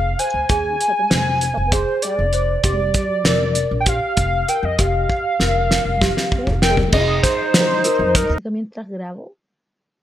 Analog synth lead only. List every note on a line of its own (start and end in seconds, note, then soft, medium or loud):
0.00 0.20 F5 medium
0.19 0.49 G#5 medium
0.50 1.74 G#5 loud
1.72 2.04 C5 medium
2.02 2.64 D5 medium
2.65 3.76 D5 medium
3.80 3.90 G5 medium
3.89 4.18 F5 medium
4.19 4.50 F5 medium
4.49 4.66 G5 medium
4.65 4.81 D#5 medium
4.80 6.62 F5 medium
6.62 6.76 G5 medium
6.93 7.21 D#5 medium
7.23 8.17 C5 medium
8.16 8.38 A#4 medium